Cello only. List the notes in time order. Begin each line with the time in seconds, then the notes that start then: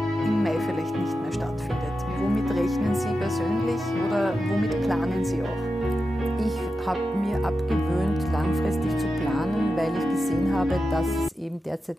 Already playing: E4
2.10 C#4
2.86 F#4
3.22 E4
3.78 E4
4.33 D#4
4.72 C#4
5.10 C#4
5.46 A#3
8.09 A#3
8.86 D#4
9.23 C#4
9.43 A#3
9.81 A#3
10.00 C#4
10.74 E4